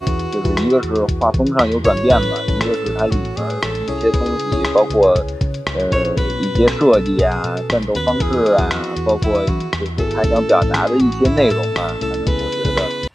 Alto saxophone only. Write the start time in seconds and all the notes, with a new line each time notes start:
Already playing: F#4
1.85 C#5
2.11 B4
2.61 A4
3.11 F#4
3.37 G#4
3.63 A4
3.88 G#4
5.92 C#5
6.18 B4
6.68 A4
7.19 G#4
7.45 A4
7.96 B4
8.22 G#4
8.73 F#4
9.24 E4
9.49 F#4
10.00 A4
10.76 G#4
11.01 F#4
11.26 E4
11.51 A4
12.03 A4
12.27 B4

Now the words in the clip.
就是一个是画风上有转变吧，一个是它里面一些东西，包括呃一些设计啊、战斗方式啊，包括就是他想表达的一些内容啊，可能我觉得